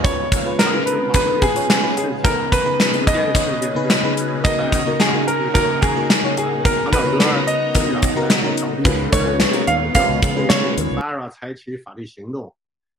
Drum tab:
HH |x-x-x-x-x-xxx-x-|x-x-xxx-x-x-x-x-|x-x-x-x-x-x-x-x-|x-x-x-x-x-x-x-x-|
SD |----o-------o---|----o-------o---|----o-------o---|----o-------o---|
BD |o-o-----o-o-----|o-o---o-o-------|o-o-----o-o-----|o-o-----o-o-----|

HH |x-x-xxx-x-x-x-x-|
SD |----o-------o---|
BD |o-o-----o-o-----|